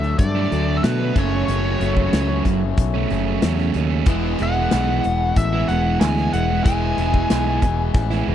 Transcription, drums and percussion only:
0.03 snare soft
0.19 kick loud
0.19 closed hi-hat medium
0.52 closed hi-hat medium
0.84 snare loud
0.84 closed hi-hat medium
1.16 kick loud
1.16 closed hi-hat medium
1.48 closed hi-hat loud
1.81 closed hi-hat medium
1.97 kick medium
2.13 snare loud
2.13 closed hi-hat medium
2.45 kick medium
2.45 closed hi-hat medium
2.77 kick loud
2.77 closed hi-hat loud
3.10 closed hi-hat medium
3.42 snare loud
3.42 closed hi-hat medium
3.58 snare soft
3.74 closed hi-hat medium
4.06 kick loud
4.06 closed hi-hat loud
4.39 closed hi-hat medium
4.71 snare loud
4.71 clap medium
4.71 closed hi-hat medium
5.04 closed hi-hat medium
5.36 kick loud
5.36 closed hi-hat medium
5.69 closed hi-hat medium
6.01 snare loud
6.01 clap medium
6.01 closed hi-hat medium
6.17 snare soft
6.33 closed hi-hat medium
6.66 kick loud
6.66 closed hi-hat medium
6.98 closed hi-hat medium
7.14 kick medium
7.30 snare loud
7.30 clap medium
7.30 closed hi-hat loud
7.62 kick medium
7.62 closed hi-hat medium
7.94 kick loud
7.94 snare medium
8.10 snare medium

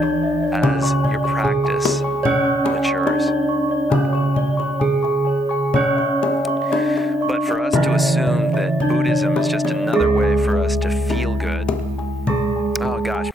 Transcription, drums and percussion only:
0.03 kendang slap soft
0.63 kendang high medium
0.63 kendang low medium
0.84 kendang slap soft
1.04 kendang low medium
1.25 kendang slap soft
1.45 kendang low medium
1.65 kendang slap soft
1.85 kendang high medium
2.25 kendang low medium
2.66 kendang high medium
3.07 kendang high medium
3.28 kendang slap soft
3.92 kendang high medium
3.92 kendang low medium
4.15 kendang slap soft
4.36 kendang low medium
4.60 kendang slap soft
4.81 kendang low medium
5.04 kendang slap soft
5.74 kendang low medium
5.98 kendang slap soft
6.23 kendang high medium
6.47 kendang slap soft
6.73 kendang high medium
6.97 kendang slap soft
7.48 kendang slap soft
7.73 kendang high medium
7.73 kendang low medium
7.99 kendang slap soft
8.27 kendang low soft
8.54 kendang slap soft
8.80 kendang low medium
9.08 kendang low soft
9.36 kendang high medium
9.65 kendang high soft
9.93 kendang high soft
10.23 kendang slap soft
10.51 kendang slap soft
11.10 kendang slap soft
11.10 kendang high soft
11.69 kendang high soft
11.69 kendang low medium
11.99 kendang slap soft
12.27 kendang low medium
12.85 kendang slap soft
12.85 kendang low soft
13.14 kendang slap soft

